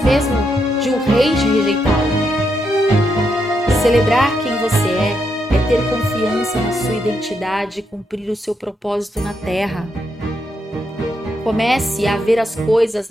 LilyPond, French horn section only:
\new Staff \with { instrumentName = "French horn section" } { \time 7/8 \key ees \major \tempo 4 = 115 des'4. c'8 des'4. | ees'4. g'8 f'4. | ees'4. f'8 ees'4. | dis'4. fis'8 f'4 dis'8 |
r2. r8 | <bes g'>2.~ <bes g'>8~ | <bes g'>2.~ <bes g'>8 | }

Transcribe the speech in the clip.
mesmo de o rei rejeitá-lo. Celebrar quem você é é ter confiança na sua identidade e cumprir o seu propósito na terra. Comece a ver as coisas